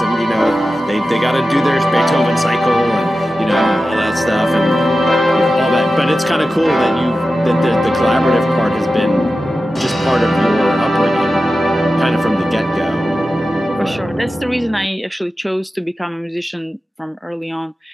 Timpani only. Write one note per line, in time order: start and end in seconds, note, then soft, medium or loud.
3.50 3.57 E2 soft
3.58 3.64 E2 soft
3.65 3.72 E2 soft
3.73 3.79 E2 soft
3.80 3.86 E2 soft
3.87 3.95 E2 soft
3.96 4.01 E2 soft
4.03 4.10 E2 soft
4.12 4.17 E2 soft
4.18 4.23 E2 soft
4.25 4.32 E2 soft
4.33 4.40 E2 soft
4.41 4.47 E2 soft
4.48 4.55 E2 soft
4.56 4.62 E2 soft
4.64 4.71 E2 soft
4.72 4.78 E2 soft
4.79 4.85 E2 soft
4.86 4.93 E2 soft
4.94 5.00 E2 soft
5.02 5.08 E2 soft
5.10 5.15 E2 medium
5.16 5.23 E2 medium
5.24 5.30 E2 medium
5.31 5.38 E2 medium
5.39 5.44 E2 medium
5.45 5.53 E2 medium
5.54 5.60 E2 medium
5.61 5.67 E2 medium
5.69 5.75 E2 medium
5.76 5.82 E2 medium
5.83 5.90 E2 medium
5.91 5.98 E2 medium
6.00 6.07 E2 medium
6.08 6.13 E2 medium
6.14 6.21 E2 medium
6.23 6.29 E2 medium
6.31 6.37 E2 medium
6.38 6.44 E2 medium
6.45 6.51 E2 medium
6.52 6.58 E2 medium
6.60 6.66 E2 medium
6.68 6.73 E2 medium
6.74 6.80 E2 medium
6.81 6.88 E2 medium
6.89 6.95 E2 medium
6.96 7.02 E2 medium
7.03 7.10 E2 medium
7.12 7.18 E2 medium
7.19 7.25 E2 medium
7.27 7.33 E2 medium
7.34 7.40 E2 medium
7.42 7.49 E2 medium
7.50 7.56 E2 medium
7.57 7.63 E2 medium
7.64 7.70 E2 medium
7.71 7.77 E2 medium
7.79 7.85 E2 medium
7.86 7.93 E2 medium
7.94 7.99 E2 medium
8.01 8.08 E2 medium
8.09 8.14 E2 medium
8.15 8.22 E2 medium
8.23 8.30 E2 medium
8.31 8.38 E2 medium
8.39 8.45 E2 medium
8.46 8.53 E2 medium
8.54 8.60 E2 medium
8.61 8.68 E2 medium
8.69 8.74 E2 medium
8.75 8.82 E2 medium
8.83 8.90 E2 medium
8.91 8.97 E2 medium
8.98 9.05 E2 loud
9.06 9.11 E2 loud
9.12 9.20 E2 loud
9.21 9.27 E2 loud
9.28 9.34 E2 loud
9.35 9.41 E2 loud
9.42 9.50 E2 medium
9.51 9.56 E2 loud
9.58 9.64 E2 loud
9.66 9.73 E2 medium
9.76 9.81 E2 medium
9.81 9.88 E2 medium
9.88 9.94 E2 medium
9.95 10.00 E2 medium
10.00 10.07 E2 medium
10.07 10.14 E2 medium
10.14 10.20 E2 medium
10.20 10.26 E2 medium
10.26 10.33 E2 medium
10.33 10.39 E2 medium
10.39 10.45 E2 medium
10.45 10.51 E2 medium
10.52 10.58 E2 medium
10.58 10.65 E2 medium
10.65 10.71 E2 medium
10.71 10.78 E2 medium
10.78 10.84 E2 medium
10.84 10.91 E2 medium
10.91 10.97 E2 medium
10.98 11.04 E2 medium
11.04 11.10 E2 medium
11.10 11.17 E2 medium
11.17 11.23 E2 medium
11.23 11.29 E2 medium
11.29 11.36 E2 medium
11.36 11.42 E2 medium
11.42 11.49 E2 medium
11.49 11.55 E2 medium
11.55 11.61 E2 medium
11.62 11.68 E2 medium
11.68 11.74 E2 medium
11.75 11.81 E2 medium
11.81 11.87 E2 medium
11.88 11.94 E2 medium
11.94 12.00 E2 medium
12.00 12.06 E2 medium
12.07 12.13 E2 medium
12.13 12.20 E2 medium
12.20 12.26 E2 medium
12.26 12.32 E2 medium
12.32 12.38 E2 medium
12.38 12.44 E2 medium
12.44 12.50 E2 medium
12.50 12.56 E2 medium
12.56 12.63 E2 medium
12.63 12.69 E2 medium
12.69 12.76 E2 medium
12.76 12.82 E2 medium
12.82 12.88 E2 medium
12.89 12.95 E2 medium
12.95 13.02 E2 medium
13.02 13.09 E2 medium
13.09 13.15 E2 medium
13.15 13.22 E2 medium
13.22 13.28 E2 medium
13.28 13.35 E2 medium
13.35 13.41 E2 medium
13.41 13.47 E2 medium
13.47 13.53 E2 medium
13.53 13.59 E2 medium
13.59 13.66 E2 medium
13.66 13.72 E2 medium
13.72 13.79 E2 medium
13.79 13.85 E2 medium
13.85 13.91 E2 medium
13.91 13.97 E2 medium
13.98 14.04 E2 medium
14.04 14.11 E2 medium
14.11 14.17 E2 medium
14.17 14.23 E2 medium
14.23 14.30 E2 medium
14.30 14.36 E2 medium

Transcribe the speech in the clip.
and you know they they got to do their Beethoven cycle and you know mm-hmm. all that stuff and you know all that but it's kind of cool that you've that the, the collaborative part has been just part of your upbringing kind of from the get go for well, sure. that's the reason i actually chose to become a musician from early on